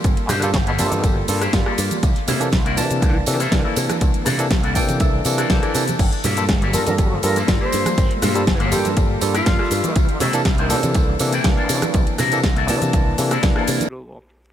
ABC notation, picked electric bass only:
X:1
M:4/4
L:1/16
Q:1/4=121
K:Cmix
V:1 name="Picked electric bass" clef=bass
G,,, z G,,2 G,,,2 G,, G,, G,,, z G,, z G,,, z G,, z | C,, z C,2 C,,2 C, C, C,, z C, z C,, z C, z | C,, z C,2 C,,2 C, C, C,, z C, z C,, z C, z | G,,, z G,,2 G,,,2 G,, G,, G,,, z G,, z G,,, z G,, z |
G,,, z G,,2 G,,,2 G,, G,, G,,, z G,, z G,,, z G,, z | C,, z C,2 C,,2 C, C, C,, z C, z C,, z C, z | C,, z C,2 C,,2 C, C, C,, z C, z C,, z C, z |]